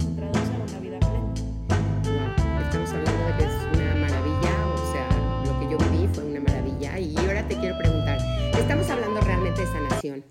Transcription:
Already playing: reed electric piano E3 A3 C4 E4
0.00 fingered electric bass E2, muted clean electric guitar stroke, closed hi-hat
0.17 clean electric guitar C4 E4 A4
0.32 fingered electric bass A2, clean electric guitar E3 C4 E4 A4, reed electric piano E3 A3 C4 E4, snare, closed hi-hat
0.52 muted clean electric guitar stroke
0.67 muted clean electric guitar stroke, closed hi-hat
0.85 clean electric guitar C4 E4 A4
1.01 fingered electric bass A1, clean electric guitar E3 C4 E4 A4, reed electric piano E3 A3 C4 E4, kick, closed hi-hat
1.20 muted clean electric guitar stroke
1.35 muted clean electric guitar stroke, closed hi-hat
1.69 fingered electric bass G#1, reed electric piano E3 A3 C4 E4, snare, closed hi-hat
2.03 clean electric guitar E3 C4 E4 A4, harmonica A4, closed hi-hat
2.22 harmonica G4, muted clean electric guitar stroke
2.37 fingered electric bass D2, clean electric guitar E3 C4 E4 A4, reed electric piano E3 A3 C4 E4, harmonica E4, kick, closed hi-hat
2.56 harmonica D4, muted clean electric guitar stroke
2.71 fingered electric bass E2, harmonica A4, muted clean electric guitar stroke, closed hi-hat
2.90 clean electric guitar C4 E4 A4, harmonica G4
3.05 fingered electric bass G#1, clean electric guitar E3 C4 E4 A4, reed electric piano E3 A3 C4 D4, harmonica E4, snare, closed hi-hat
3.24 harmonica D4, muted clean electric guitar stroke
3.40 fingered electric bass E1, harmonica A4, muted clean electric guitar stroke, kick, closed hi-hat
3.58 clean electric guitar C4 E4 A4, harmonica G4
3.73 fingered electric bass F1, clean electric guitar F3 C4 D#4 A4, reed electric piano F3 A3 C4 D#4, harmonica D4, kick, closed hi-hat
3.92 harmonica D4, muted clean electric guitar stroke
4.08 harmonica G3 A3 C4, muted clean electric guitar stroke, closed hi-hat
4.42 fingered electric bass D#2, reed electric piano F3 A3 C4 F4, muted clean electric guitar stroke, snare, closed hi-hat
4.75 clean electric guitar F3 C4 D#4 A4, closed hi-hat
4.95 muted clean electric guitar stroke
5.10 fingered electric bass A1, reed electric piano F3 A3 C4 D4, clean electric guitar F3 C4 D#4 A4, kick, closed hi-hat
5.29 muted clean electric guitar stroke
5.45 fingered electric bass C2, muted clean electric guitar stroke, closed hi-hat
5.63 clean electric guitar C4 D#4 A4
5.78 fingered electric bass F2, clean electric guitar F3 C4 D#4 A4, reed electric piano F3 A3 C4 D#4, snare, closed hi-hat
5.98 muted clean electric guitar stroke
6.13 muted clean electric guitar stroke, closed hi-hat
6.32 clean electric guitar C4 D#4 A4
6.47 fingered electric bass E1, reed electric piano F3 G#3 B3 D4, clean electric guitar F3 B3 D4 G#4, kick, closed hi-hat
6.66 muted clean electric guitar stroke
6.82 muted clean electric guitar stroke, closed hi-hat
7.15 fingered electric bass D2, reed electric piano F3 G#3 B3 D4, muted clean electric guitar stroke, snare, closed hi-hat
7.49 clean electric guitar F3 B3 D4 G#4, harmonica E5, closed hi-hat
7.68 muted clean electric guitar stroke
7.84 fingered electric bass G#1, clean electric guitar F3 B3 D4 G#4, reed electric piano F3 G#3 B3 D4, kick, closed hi-hat
8.03 muted clean electric guitar stroke
8.18 fingered electric bass B1, muted clean electric guitar stroke, closed hi-hat
8.36 clean electric guitar B3 D4 G#4
8.41 harmonica D5
8.52 fingered electric bass G#1, clean electric guitar F3 B3 D4 G#4, reed electric piano F3 G#3 B3 D4, snare, closed hi-hat
8.71 muted clean electric guitar stroke
8.87 harmonica G4 A#4 D5, muted clean electric guitar stroke, closed hi-hat
9.05 clean electric guitar B3 D4 G#4, harmonica C5
9.21 fingered electric bass A1, clean electric guitar E3 A3 C4, reed electric piano E3 A3 C4 E4, kick, closed hi-hat
9.40 harmonica D5, muted clean electric guitar stroke
9.56 harmonica C5, muted clean electric guitar stroke, closed hi-hat
9.89 fingered electric bass G#1, reed electric piano E3 A3 C4 D4, harmonica E5, muted clean electric guitar stroke, snare, closed hi-hat

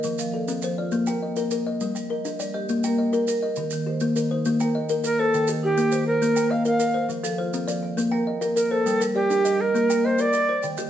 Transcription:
Already playing: kalimba A#4 D#5
0.03 kalimba F3, maracas
0.18 marimba F3, maracas
0.34 kalimba A4, marimba D5
0.48 kalimba C4, maracas
0.62 marimba F3, kalimba C5, maracas
0.78 marimba F4, kalimba D5
0.91 kalimba A#3, maracas
1.06 marimba A#3 A#4, kalimba G5, maracas
1.22 kalimba D#5
1.36 marimba A#4, kalimba A#4, maracas
1.51 marimba A#4, kalimba A#4, maracas
1.67 kalimba D#5
1.81 kalimba G3, maracas
1.95 marimba G3, maracas
2.10 kalimba A#4, marimba D#5
2.25 kalimba D4, maracas
2.40 marimba G3, kalimba D5, maracas
2.54 marimba G4, kalimba D#5
2.69 kalimba A#3, maracas
2.84 marimba A#3 A#4, kalimba G5, maracas
2.98 kalimba D#5
3.13 kalimba A#4, marimba A#4, maracas
3.27 kalimba A#4, marimba A#4, maracas
3.43 kalimba D#5
3.56 kalimba D#3, maracas
3.70 marimba D#3, maracas
3.86 kalimba G4, marimba C5
4.00 kalimba A#3, maracas
4.16 marimba D#3, kalimba A#4, maracas
4.31 marimba D#4, kalimba C5
4.45 kalimba A#3, maracas
4.60 marimba A#3 A#4, kalimba G5, maracas
4.75 kalimba D#5
4.89 kalimba A#4, maracas
5.04 kalimba A#4, marimba A#4, native american-style wooden flute A#4, maracas
5.19 native american-style wooden flute A4, kalimba C5
5.34 kalimba D#3, marimba G5, maracas
5.47 marimba D#3, kalimba G4, maracas
5.63 marimba D#4, native american-style wooden flute G4
5.77 kalimba A#3, maracas
5.92 marimba D#3, kalimba C5, maracas
6.06 native american-style wooden flute A#4, marimba C5
6.22 kalimba A#3, maracas
6.36 marimba A#3 A#4, kalimba G5, maracas
6.51 kalimba D#5, native american-style wooden flute F5
6.65 marimba A#4, kalimba A#4, native american-style wooden flute F5, maracas
6.80 kalimba A#4, marimba A#4, maracas
6.94 kalimba C5
7.09 kalimba F3, maracas
7.24 marimba F3, kalimba A4, maracas
7.38 marimba F4, kalimba C5
7.54 kalimba C4, maracas
7.68 marimba F3, kalimba D5, maracas
7.83 marimba D5
7.97 kalimba A#3, maracas
8.11 marimba A#3 A#4, kalimba G5
8.27 kalimba D#5
8.41 kalimba A#4, marimba A#4, maracas
8.56 native american-style wooden flute A#4, kalimba A#4, marimba A#4, maracas
8.71 native american-style wooden flute A4, kalimba C5
8.86 kalimba G3, marimba G5, maracas
9.00 marimba G3, kalimba A#4, maracas
9.15 native american-style wooden flute G4, marimba G4, kalimba D5
9.30 kalimba D4, maracas
9.45 marimba G3, kalimba D#5, maracas
9.60 native american-style wooden flute A#4, marimba D#5
9.75 kalimba A#3, maracas
9.90 marimba A#3 A#4, kalimba G5, maracas
10.05 native american-style wooden flute C5, kalimba D#5
10.18 marimba A#4, kalimba A#4, native american-style wooden flute D5, maracas
10.33 marimba A#4, kalimba A#4, maracas
10.49 kalimba C5
10.63 kalimba D#3, marimba G5, maracas
10.77 marimba D#3, kalimba G4, maracas

